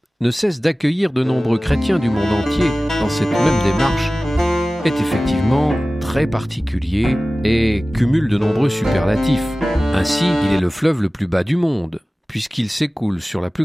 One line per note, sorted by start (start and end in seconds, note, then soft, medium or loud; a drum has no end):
1.24 1.73 A2 medium
1.67 2.53 D2 medium
1.67 1.98 C4 medium
1.72 2.00 C3 medium
1.99 2.18 C3 medium
1.99 2.15 C4 medium
2.14 2.44 E3 medium
2.14 2.42 E4 medium
2.43 2.58 D3 medium
2.43 2.56 D4 medium
2.56 2.98 A1 medium
2.56 2.86 D4 medium
2.60 2.87 D3 medium
2.89 3.05 E3 medium
2.89 3.04 E4 medium
3.01 3.43 G#1 medium
3.01 3.33 D3 medium
3.01 3.32 D4 medium
3.31 3.45 F3 medium
3.31 3.75 F3 loud
3.31 3.45 A#3 medium
3.31 3.45 D4 medium
3.31 3.74 F4 medium
3.45 3.87 G1 medium
3.78 4.26 E3 medium
3.78 4.24 E4 medium
3.90 4.32 G#1 medium
4.22 4.37 D3 medium
4.22 4.37 D4 medium
4.34 5.21 D2 medium
4.34 4.82 F4 loud
4.38 4.84 F3 medium
4.80 5.12 D3 medium
4.80 5.11 D4 medium
5.11 5.98 C3 medium
5.11 5.24 D3 medium
5.11 5.25 A3 medium
5.11 5.97 C4 medium
5.11 5.25 C4 medium
5.11 5.25 F4 medium
5.25 6.11 D2 medium
5.70 6.39 D3 medium
5.70 6.40 A3 medium
5.70 6.40 C4 medium
5.70 6.40 F4 medium
6.15 6.57 A1 medium
6.59 7.02 C#2 medium
7.04 7.91 D2 medium
7.04 8.31 D3 medium
7.04 8.31 A3 medium
7.04 8.31 C4 medium
7.04 8.31 F4 medium
7.93 8.80 A1 medium
8.40 8.82 A2 medium
8.40 8.82 A3 medium
8.84 9.70 G1 medium
8.84 9.00 C3 medium
8.84 9.12 F3 soft
8.84 9.13 A#3 medium
8.84 8.98 C4 medium
8.84 9.13 D4 medium
9.14 9.57 C3 medium
9.14 9.57 C4 medium
9.61 9.80 E3 medium
9.61 9.74 F3 medium
9.61 9.74 A#3 medium
9.61 9.74 D4 medium
9.61 9.77 E4 medium
9.74 10.46 D2 medium
9.74 10.04 D4 medium
9.79 10.07 D3 medium
10.05 10.59 D3 loud
10.05 10.59 D4 medium
10.50 muted upright bass stroke soft